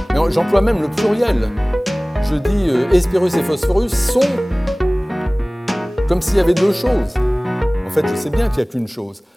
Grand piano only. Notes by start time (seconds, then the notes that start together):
0.10 G#2
0.39 G#3 B3 D#4 F#4
0.69 D#2
0.98 G#3 B3 D#4 F#4
1.28 G#2
1.57 G#3 B3 D#4 F#4
1.86 D#2
2.15 G#3 B3 D#4 G#4
2.45 A#2
2.74 F3 A#3 C#4 F4
3.04 F2
3.33 F3 A#3 C#4 F4
3.63 A#2
3.92 F3 A#3 C#4 F4
4.22 F2
4.51 F3 A#3 C#4 D#4
4.80 D#2
5.09 F#3 A#3 D#4 F#4
5.39 A#2
5.68 F#3 A#3 D#4 F#4
5.98 D#2
6.27 F#3 A#3 D#4 F4
6.57 A#2
6.86 F#3 A#3 D#4 F#4
7.16 B2
7.45 F#3 B3 D#4 F#4
7.74 F#2
8.04 F#3 B3 D#4 F#4
8.33 B2